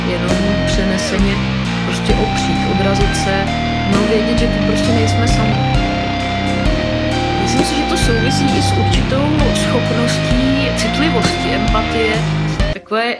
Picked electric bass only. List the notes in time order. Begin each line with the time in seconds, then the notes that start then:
Already playing: A#1
0.29 F1
0.74 D#2
1.19 C2
1.65 A#1
2.10 C1
3.01 D#1
3.92 A#1
4.38 G1
4.84 C1
5.29 C1
5.75 C1
6.66 D#1
7.57 A#1
8.03 G1
8.49 C1
8.94 C1
9.39 G#1
10.31 A#1
11.23 F1
11.68 D#2
12.15 G#1
12.60 G#1